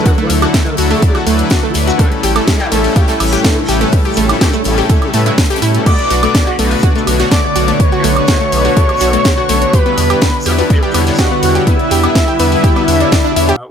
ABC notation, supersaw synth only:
X:1
M:4/4
L:1/16
Q:1/4=124
K:Bm
V:1 name="Supersaw synth"
[F,A,D] [F,A,DEA]2 [F,A,DEA] [F,A,DEA] z [F,A,DEA]2 [F,A,DEd] [F,A,DEA] [F,A,DEB] [F,A,DEB] [F,A,DEd] z [F,A,DEB]2 | [A,,G,A,CEA] [A,,G,A,CEA]2 [A,,G,A,CEA] [A,,G,A,CEA] z [A,,G,A,CEA]2 [A,,G,A,CEc] [A,,G,A,CEA] [A,,G,A,CEB] [A,,G,A,CEB] [A,,G,A,CEc] z [A,,G,A,CEB]2 | [A,,G,A,CE] [A,,G,A,CEA]2 [A,,G,A,CEA] [A,,G,A,CEA] z [A,,G,A,CEA]2 [A,,G,A,CEc] [A,,G,A,CEA] [A,,G,A,CEB] [A,,G,A,CEB] z [A,,G,A,CEA]2 [G,A,CEA] | z [B,,A,B,DFB]2 [B,,A,B,DFB] [B,,B,FB] z [B,,A,B,DFB]2 [B,,A,DFd] [B,,A,B,DFB] [B,,A,B,DFc] [B,,A,B,DFc] [B,,A,B,DFd] z [B,,A,B,DFc]2 |
[B,,A,B,DFB] [B,,A,B,DFB]2 [B,,A,B,DFB] [B,,A,B,DFB] z [B,,A,B,DFB]2 [B,,A,B,DFd] [B,,A,B,DFB] [B,,A,B,DFc] [B,,A,B,DFc] [B,,A,B,DFd] z [A,B,DFc]2 | [G,B,DEB] [G,B,DEB]2 [G,B,DEB] [G,B,DEB] z [G,B,DEB]2 [G,B,DEd] [G,B,DEB] [G,B,DEc] [G,B,DEc] [G,Dd] z [G,B,DEc]2 | [G,B,DEB] [G,B,DEB]2 [G,B,DEB] [G,B,EB] z [G,B,DEB]2 [G,B,DEd] [G,B,DEB] [G,B,DEc] [G,B,DEc] [G,B,DEd] z [G,B,DEc]2 |]